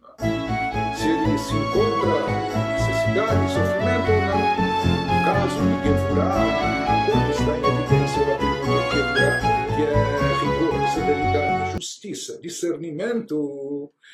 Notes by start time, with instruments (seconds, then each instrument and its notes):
0.19 double bass section A1, cello section A2, harpsichord A3 C#4 E4, violin section E4, flute E5
0.23 harpsichord A2, viola section E4, violin section E5
0.35 viola section C#4
0.47 double bass section A1, harpsichord A2, cello section A2, viola section E4, violin section F#4 F#5, flute F#5
0.62 viola section C#4
0.73 double bass section A1, cello section A2, harpsichord A2, viola section E4, violin section G#4 G#5, flute G#5
0.87 viola section C#4
0.99 double bass section A1, harpsichord A2, cello section A2, viola section E4, violin section A4 A5, flute A5
1.12 viola section C#4
1.25 double bass section A1, cello section A2, harpsichord A2, viola section E4, violin section B4 B5, flute B5
1.39 viola section C#4
1.50 double bass section A1, cello section A2, harpsichord A2, viola section E4, violin section C#5 C#6, flute C#6
1.64 viola section C#4
1.72 harpsichord B3 E4
1.76 double bass section G#1, cello section G#2, harpsichord G#2, viola section G#4
1.89 viola section E4
2.01 double bass section G#1, cello section G#2, harpsichord G#2, viola section G#4, violin section B4 B5, flute B5
2.15 viola section E4
2.27 double bass section G#1, cello section G#2, harpsichord G#2, violin section F#4 F#5, viola section G#4, flute F#5
2.40 viola section E4
2.49 harpsichord A3 C#4 E4, viola section E4
2.53 double bass section A1, harpsichord A2, cello section A2, violin section E4 E5, flute E5
2.66 viola section C#4
2.78 double bass section A1, cello section A2, harpsichord A2, viola section E4
2.91 viola section C#4
3.04 double bass section A1, cello section A2, harpsichord A2, viola section E4
3.17 viola section C#4
3.26 double bass section F#1, harpsichord A3 C#4 F#4, viola section A3, flute C#5, violin section C#5
3.30 cello section F#2, harpsichord F#2, violin section C#4
3.42 viola section C#4
3.55 double bass section F#1, harpsichord F#2, cello section F#2, viola section A3, violin section D4 D5, flute D5
3.70 viola section C#4
3.80 double bass section F#1, cello section F#2, harpsichord F#2, viola section A3, violin section E4 E5, flute E5
3.94 viola section C#4
4.05 double bass section F#1, cello section F#2, harpsichord F#2, viola section A3, violin section F#4 F#5, flute F#5
4.21 viola section C#4
4.31 double bass section F#1, harpsichord F#2, cello section F#2, viola section A3, violin section G#4 G#5, flute G#5
4.46 viola section C#4
4.57 double bass section F#1, harpsichord F#2, cello section F#2, viola section A3, violin section A4 A5, flute A5
4.71 viola section C#4
4.79 harpsichord G#3 C#4 G#4
4.83 double bass section F1, harpsichord F2, cello section F2, viola section F4
4.97 viola section C#4
5.08 double bass section F1, harpsichord F2, cello section F2, viola section F4, violin section G#4 G#5, flute G#5
5.22 viola section C#4
5.34 double bass section F1, cello section F2, harpsichord F2, violin section D4 D5, viola section F4, flute D5
5.48 viola section C#4
5.55 harpsichord A3 C#4 F#4
5.59 double bass section F#1, harpsichord F#2, cello section F#2, viola section A3, violin section C#4 C#5, flute C#5
5.73 viola section C#4
5.85 double bass section F#1, harpsichord F#2, cello section F#2, viola section A3
5.97 viola section C#4
6.10 double bass section F#1, harpsichord F#2, cello section F#2, viola section A3
6.23 viola section C#4
6.32 harpsichord A3 C#4 E4
6.36 double bass section A1, harpsichord A2, cello section A2, violin section E4 E5, viola section E4, flute E5
6.49 viola section C#4
6.61 double bass section A1, cello section A2, harpsichord A2, viola section E4, violin section F#4 F#5, flute F#5
6.75 viola section C#4
6.86 double bass section A1, harpsichord A2, cello section A2, viola section E4, violin section G#4 G#5, flute G#5
7.00 viola section C#4
7.10 double bass section B1, harpsichord B2 D4, cello section B2, viola section B3, violin section A4 A5, flute A5
7.26 viola section D4
7.37 double bass section B1, harpsichord B2, cello section B2, viola section B3, violin section B4 B5, flute B5
7.52 viola section D4
7.63 double bass section B1, harpsichord B2, cello section B2, viola section B3, violin section C#5 C#6, flute C#6
7.77 viola section D4
7.86 double bass section C#2, harpsichord C#3 C#4 G#4, cello section C#3, viola section G#4, violin section G#4 G#5, flute G#5
8.02 viola section F4
8.14 double bass section C#2, harpsichord C#3, cello section C#3, viola section G#4, violin section A4 A5, flute A5
8.28 viola section F4
8.39 double bass section C#2, harpsichord C#3, cello section C#3, viola section G#4, violin section B4 B5, flute B5
8.53 viola section F4
8.63 double bass section B1, harpsichord B2 C#4 G#4, cello section B2, viola section G#4, violin section C#5 C#6, flute C#6
8.78 viola section F4
8.90 double bass section B1, harpsichord B2, cello section B2, viola section G#4, violin section F5 F6, flute F6
9.03 viola section F4
9.16 double bass section B1, harpsichord B2, cello section B2, viola section G#4, violin section G#5 G#6, flute G#6
9.29 viola section F4
9.39 double bass section A1, harpsichord A2 C#4 A4, cello section A2, violin section G#4 G#5, viola section A4, flute G#5
9.55 viola section F#4
9.68 double bass section A1, harpsichord A2, cello section A2, viola section A4, violin section A4 A5, flute A5
9.80 viola section F#4
9.93 double bass section A1, harpsichord A2, cello section A2, viola section A4, violin section B4 B5, flute B5
10.05 viola section F#4
10.17 double bass section C#2, harpsichord C#3 C#4 B4, cello section C#3, viola section G#4, violin section C#5 C#6, flute C#6
10.32 viola section F4
10.45 double bass section C#2, harpsichord C#3, cello section C#3, viola section G#4, violin section B4 B5, flute B5
10.58 viola section F4
10.71 double bass section C#2, harpsichord C#3, cello section C#3, viola section G#4, violin section G#4 G#5, flute G#5
10.84 viola section F4
10.93 harpsichord C#4 A4
10.97 double bass section F#1, harpsichord F#2, cello section F#2, viola section F#4, violin section F#4 F#5, flute F#5
11.11 viola section A4
11.23 double bass section F#1, harpsichord F#2, cello section F#2, viola section F#4
11.37 viola section A4
11.49 double bass section F#1, cello section F#2, harpsichord F#2, viola section F#4
11.63 viola section A4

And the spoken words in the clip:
Não? Se ele se encontra em necessidade sofrimento ou não. No caso de Gevurah, quando está em evidência o atributo de Gevurah, que é rigor, severidade, justiça, discernimento,